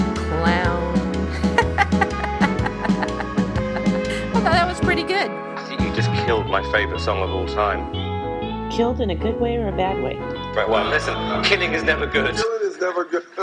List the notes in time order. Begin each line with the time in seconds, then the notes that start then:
Already playing: F#3 A3 C#4 E4 F#4 A4
0.00 G#4
0.16 D#2 C#4 E4 A4, ride
0.45 A3 C#4 E4 F#4 B4, snare, ride
0.53 A3 C#4 E4 F#4 G#4
0.64 C#2 C#3 F#3 B3 C#4 D#4 E4 F4 B4 D#5, kick, ride
0.72 F#4
0.93 B3 C#4 D#4 E4 F#4, snare, ride
1.03 B3 C#4 D#4 E4 G#4
1.13 D#2, ride
1.42 B3 C#4 D#4 E4 G#4, snare, ride
1.52 B3 C#4 D#4 E4 G#4
1.62 E2, kick, ride
1.91 B3 C#4 D#4 E4 G#4, snare, ride
2.10 C#2 G#4, ride
2.40 G1 B3 C#4 D#4 E4 G#4 A4, snare, ride
2.49 B3 C#4 D#4 E4 F#4
2.57 G#1 G#2 F#3 G#3 C#4 D#4 F#4 B4, kick, ride
2.64 G#4
2.88 G#3 C#4 D#4 F#4 G#4 B4, snare, ride
2.96 G#3 C#4 D#4 F#4 B4
3.06 B1 F#4 C#5, ride
3.35 A1 G#3 C#4 D#4 F#4 B4, snare, ride
3.45 G#3 C#4 D#4 F#4 B4
3.54 G#1 G#2 F#3 G#3 C4 D#4 F#4 G#4 C5, kick, ride
3.83 G#3 C4 D#4 F#4 G#4, snare, ride
3.92 D#4 F#4 C5
4.03 A1, ride
4.31 C2 G#3 C4 D#4 E4 F#4 G#4 C#5, snare, ride
4.41 G#3 C4 D#4 F#4 G#4
4.52 C#2 E3 G#3 B3 C#4 G#4, kick, snare, crash
4.81 C#2 G#3 B3 C#4 E4 G#4, kick, snare
5.78 C#2 G#3 B3 C#4 E4 G#4 G#5, kick, snare, crash
5.98 B3 E4 G#4 F#5, mid tom
6.02 G#4
6.13 mid tom
6.26 A4 E5, floor tom
6.37 floor tom
6.45 C#2 C#3 E4 G#4 B4
6.75 D#2 B3 C#4 E4 G#4 B4
6.95 E2 C#5
7.25 B3 C#4 E4 F#4 B4
7.34 B3 C#4 E4 G#4
7.44 C#2 B3 E4 G#4
7.73 B3 C#4 E4 F#4
7.82 B3 C#4 E4 G#4
7.93 F#2 B3 E4 G#4
8.21 G#1 B3 C#4 E4 B4
8.31 B3 C#4 E4 F#4
8.41 A1 A2 C#4 F#4 A4
8.71 B1 B3 C#4 F#4 A4
8.89 D#2
9.20 B3 C#4 F#4 A4
9.29 B3 C#4 F#4 B4
9.39 C#2 C#3
9.70 B3 C#4 F4 G#4
9.79 B3 C#4 F4 B4
9.86 B1 G#4
9.91 G#4
10.18 F1 B3 C#4 E4 F4 G#4 B4
10.28 B3 C#4 F4 G#4
10.36 F#1 B4
10.66 G#1 A3 E4 F#4 G#4
10.85 A1 C#5
11.14 A3 E4 F#4 A4 B4
11.19 A4
11.25 A3 E4 F#4 G#4
11.32 B1 A3 C#4 F#4
11.37 F#4
11.65 A3 E4 F#4 B4
11.72 A3 E4 F#4 A4
11.83 C#2 A3 C#4 F#4
12.13 A1 A3 E4 F#4 B4
12.22 A3 E4 F#4 G#4
12.31 G#1 G#2 C#4 E4 G#4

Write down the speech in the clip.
clown. I thought that was pretty good. I think you just killed my favourite song of all time. Killed in a good way or a bad way? Right, well, listen, killing is never good. Killing is never good.